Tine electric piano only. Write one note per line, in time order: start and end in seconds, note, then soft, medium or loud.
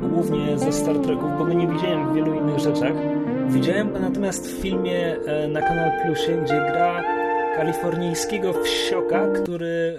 0.01 0.26 G3 medium
0.01 0.26 A#3 medium
0.01 0.26 F4 medium
0.01 0.26 A4 loud
0.31 1.19 G3 medium
0.31 1.19 A#3 medium
0.31 1.19 F4 medium
0.31 1.19 A4 loud
2.36 2.61 D#3 medium
2.36 2.61 C4 medium
2.36 2.61 D4 medium
2.36 2.62 A#4 medium
2.65 3.54 D#3 medium
2.65 3.54 C4 medium
2.65 3.54 D4 medium
2.65 3.55 A#4 medium
3.54 4.50 G3 medium
3.54 3.63 B3 medium
3.54 4.51 F4 medium
3.54 4.51 A4 medium
3.61 4.54 C4 medium
4.71 5.60 D4 medium
4.71 5.60 F4 medium
4.71 5.60 A4 medium
4.71 5.60 A#4 loud
6.19 6.87 D4 medium
6.19 6.87 F4 medium
6.19 6.87 A4 medium
6.19 6.88 A#4 medium
7.08 7.96 D4 medium
7.08 7.96 F4 medium
7.08 7.17 A4 medium
7.15 7.99 A#4 medium
8.54 9.12 D4 medium
8.54 9.14 F4 medium
8.54 9.13 A4 loud
8.54 9.13 A#4 loud
9.13 9.46 G3 loud
9.13 9.46 D4 medium
9.13 9.46 D#4 medium
9.13 9.46 A#4 loud